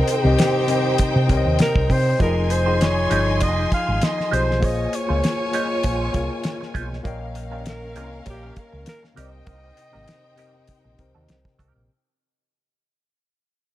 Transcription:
Already playing: C3 C4 D#4 G4 A#4 C5 D#5 G5
0.08 G4, closed hi-hat
0.23 C2 C3 C4 G4 A#4 D#5
0.39 snare, closed hi-hat
0.67 C3 C4 G4 A#4 D#5, closed hi-hat
0.98 kick, closed hi-hat
1.16 C3
1.27 C2 C3 C4 G4 A#4 C#5, kick, closed hi-hat
1.37 D#5
1.46 D#2
1.59 A#4, snare, closed hi-hat
1.76 C2, kick
1.90 C3 C5, kick, open hi-hat
2.19 F1 F3 G#3 D#4 F4 G4 G#4 A#4 C5 D#5 G#5 C6, kick, closed hi-hat
2.36 muted clean electric guitar stroke
2.50 C5, muted clean electric guitar stroke, closed hi-hat
2.65 F3 G#3 D#4 F4 G4 G#4 C5 D#5
2.81 C#5, snare, closed hi-hat
3.09 G1 F3 G#3 D#4 F4 G4 G#4 C5 D#5, closed hi-hat
3.27 muted clean electric guitar stroke
3.41 F1 G3 D4 F#4 B4 D#5, kick, closed hi-hat
3.53 G#3 D#4 G4 C5
3.72 F5, kick, closed hi-hat
3.87 G#1, muted clean electric guitar stroke
4.02 D#5, snare, closed hi-hat
4.17 muted clean electric guitar stroke, snare
4.30 B1 F3 G#3 D#4 F4 G4 G#4 C5 D#5, closed hi-hat
4.48 muted clean electric guitar stroke, snare
4.60 A#1 G#3 A#3 C#4 F4 G#4 C5 C#5 G#5, kick, closed hi-hat
4.65 D#5
4.78 muted clean electric guitar stroke
4.93 C#5, muted clean electric guitar stroke, closed hi-hat
5.07 C#2 G#3 A#3 C#4 F4 G#4 A#4 C5 C#5
5.24 snare, closed hi-hat
5.51 G#3 A#3 C#4 F4 G#4 C5 C#5 D#5, closed hi-hat
5.70 muted clean electric guitar stroke
5.83 A#1 G#3 C#4 F4 C5, kick, closed hi-hat
6.13 C2 A#3 F4 G#4 A#4 C#5, muted clean electric guitar stroke, kick, closed hi-hat
6.30 muted clean electric guitar stroke
6.44 snare, closed hi-hat
6.61 muted clean electric guitar stroke, snare
6.74 B1 G#3 C#4 F4 C5, kick, closed hi-hat
6.91 muted clean electric guitar stroke, snare
7.03 A#1 G3 A#3 C#4 F4 A#4 C#5 D#5 F5 G5, kick, closed hi-hat
7.21 muted clean electric guitar stroke
7.35 muted clean electric guitar stroke, closed hi-hat
7.50 G3 A#3 C#4 F4 A#4 C#5 D#5 F5 G5
7.66 A#4, snare, closed hi-hat
7.94 C2 G3 A#3 C#4 F4 A#4 C#5 D#5 F5 G#5, closed hi-hat
8.04 A#5
8.12 muted clean electric guitar stroke
8.26 A#1 G3 C#4 F4 G4 A#4, kick, closed hi-hat
8.56 A#4, muted clean electric guitar stroke, kick, closed hi-hat
8.72 C#2, muted clean electric guitar stroke
8.86 A#4, snare, closed hi-hat
9.03 muted clean electric guitar stroke, snare
9.15 C2 C3 A#3 C4 D#4 G4 A#4 C5 D#5 G5, closed hi-hat
9.20 D#5
9.32 muted clean electric guitar stroke
9.46 C2 A#3 D#4 G4 A#4, kick, closed hi-hat
9.62 muted clean electric guitar stroke
9.77 muted clean electric guitar stroke, closed hi-hat
9.91 G#1 C3 A#3 C4 D#4 G4 A#4 D#5
10.08 snare, closed hi-hat
10.36 C3 A#3 C4 D#4 G4 A#4 D#5, closed hi-hat
10.54 muted clean electric guitar stroke
10.68 muted clean electric guitar stroke, kick, closed hi-hat
10.84 A#1, muted clean electric guitar stroke
10.97 C2 C3 C4 G4 A#4 C5, kick, closed hi-hat
11.15 D#2 A#3 D#4 G4 A#4
11.29 C2, snare, closed hi-hat
11.45 muted clean electric guitar stroke, kick, snare
11.59 C2 A#3 D#4 G4 A#4, kick, closed hi-hat
11.76 A#1, muted clean electric guitar stroke

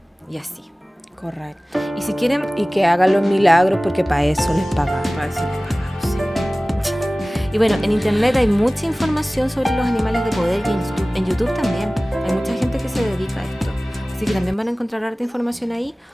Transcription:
1.74 D2 D3 D4 F4 A4 D5
2.08 D4 F4 A4 D5
2.40 D4 F4 A4 D5
3.07 D4 F4 A4 D5, snare
3.23 snare
3.40 high tom
3.56 high tom
3.73 D4 F4 A4 E5, mid tom
3.89 mid tom
4.06 floor tom
4.22 floor tom
4.38 F1 F3 G3 A3 C4 F4 G4 A4 C5 A5, kick, closed hi-hat, crash, shaker
4.56 snare, shaker
4.72 F1, kick, closed hi-hat
4.87 A4 F5, shaker
5.04 F1, snare, closed hi-hat, shaker
5.22 shaker
5.36 G1 A4 F5, closed hi-hat, shaker
5.54 shaker
5.70 F1, kick, closed hi-hat, shaker
5.87 shaker
6.03 F1 G3 A3 F4, kick, closed hi-hat, shaker
6.19 F4 D5, shaker
6.35 F1 G4 E5, snare, closed hi-hat, shaker
6.53 closed hi-hat, shaker
6.69 G1 A3 D4 G4, kick, closed hi-hat
6.85 F4 D5, shaker
7.01 G4 D5, closed hi-hat, shaker
7.19 snare, shaker
7.35 G1, kick, closed hi-hat
7.52 shaker
7.67 G1 G3 A3 D4, snare, closed hi-hat, shaker
7.85 shaker
8.01 G1, closed hi-hat, shaker
8.17 shaker
8.34 G1, kick, closed hi-hat, shaker
8.51 shaker
8.67 G1, closed hi-hat, shaker
8.83 shaker
8.99 G1, snare, closed hi-hat, shaker
9.17 closed hi-hat, shaker
9.33 A1, closed hi-hat
9.48 shaker
9.65 A#1 A#3 F4 A#4 G5, kick, closed hi-hat, shaker
9.83 snare, shaker
9.99 A#1, kick, closed hi-hat
10.14 A4 F5, shaker
10.32 A#1, snare, closed hi-hat, shaker
10.49 shaker
10.64 C2 F3 A#3 D4 A4 F5, closed hi-hat, shaker
10.81 shaker
10.98 A#1, kick, closed hi-hat, shaker
11.14 shaker
11.30 A#1, kick, closed hi-hat, shaker
11.46 F4 D5, shaker
11.63 A#1 G4 E5, snare, closed hi-hat, shaker
11.80 closed hi-hat, shaker
11.96 C2 C3 C4 E4 G4, kick, closed hi-hat
12.12 E4 C5, shaker
12.28 G3 C4 E4 C5, closed hi-hat, shaker
12.46 snare, shaker
12.62 C2, kick, closed hi-hat, shaker
12.78 closed hi-hat, shaker
12.95 C2, snare, closed hi-hat, shaker
13.12 shaker
13.27 C2, closed hi-hat, shaker
13.44 shaker
13.61 C2, kick, closed hi-hat, shaker
13.77 shaker
13.93 C2, closed hi-hat, shaker
14.09 shaker
14.26 C2, snare, closed hi-hat, shaker
14.43 shaker

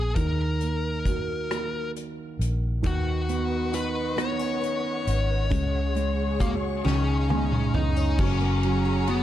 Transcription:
Already playing: A#1 B3 G#4
0.15 D#2 D#3 A#4, kick, closed hi-hat
0.61 A#3, closed hi-hat
1.05 F#4, kick, closed hi-hat
1.50 A#3, cross-stick, closed hi-hat
1.96 closed hi-hat
2.39 A#1, closed hi-hat
2.83 D#2 D#3 F#4 B4 D#5 F#5 C#6, kick, closed hi-hat
3.29 B3, closed hi-hat
3.72 D#4 F#4 B4, closed hi-hat
4.17 B3 C#5, cross-stick, closed hi-hat
4.39 C#4
4.62 B3, closed hi-hat
5.05 G#1 C#4, closed hi-hat
5.50 C#2 C#3 G#3 F#4 G#4 C#5 C#6, kick, closed hi-hat
5.95 G#3, closed hi-hat
6.39 A#3 F#4, kick, closed hi-hat
6.84 C#2 C#3 D#3 C#4 D#5 F5, snare
7.29 G#3 G#5, high tom
7.52 mid tom
7.74 C#2 B3 C#4 D#4 D#5, mid tom
7.96 C#4
8.18 F#1 F#3 A#3 C#4 G#4 F#5 A#5 C#6, kick, crash
8.40 A#3
8.63 F#3 C#4, ride
8.85 G#4
9.07 F#3 B3 C#4, ride

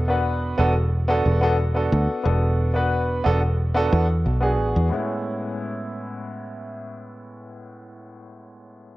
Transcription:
Already playing: E1
0.08 B3 D4 F#4 B4
0.58 E1 B3 D4 F#4 A4
1.08 B3 D4 F#4 A4
1.26 E1
1.41 B3 D4 F#4 A4
1.74 B3 D4 F#4 A4
1.92 D2
2.23 E1 B3 D4 F#4 A4
2.74 B3 D4 F#4 B4
3.24 E1 B3 D4 F#4 A4
3.74 B3 D4 F#4 A4
3.93 E2
4.26 B1
4.41 B3 D4 F#4 G#4
4.59 A1
4.76 E2
4.89 A2 G#3 B3 C#4
4.94 E4

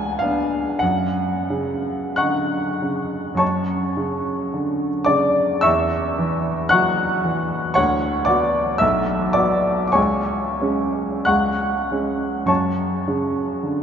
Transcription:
Already playing: C#2 G#5
0.19 B3 D4 F5
0.79 F#2 F#5
1.50 C#3
2.16 D3 F#5 C#6 F#6
2.82 C#3
3.35 F#2 A5 C#6
3.39 C#5
3.97 C#3
4.54 D3
5.05 C#3 D5 D6
5.61 E2 E5 C#6 E6
6.18 E3
6.69 F#3 F#5 C#6 F#6
7.24 E3
7.74 D2 C#5 F#5 C#6
8.25 B3 F#4 D5 D6
8.78 B1 E5 E6
9.33 B3 F#4 D5 D6
9.87 D6
9.92 C#2 C#5 G#5 C#6
10.61 G#3 C#4
11.25 C#2 F#5 C#6 F#6
11.91 G#3 C#4
12.46 F#2 C#5 A5 C#6
13.08 C#3
13.63 D3

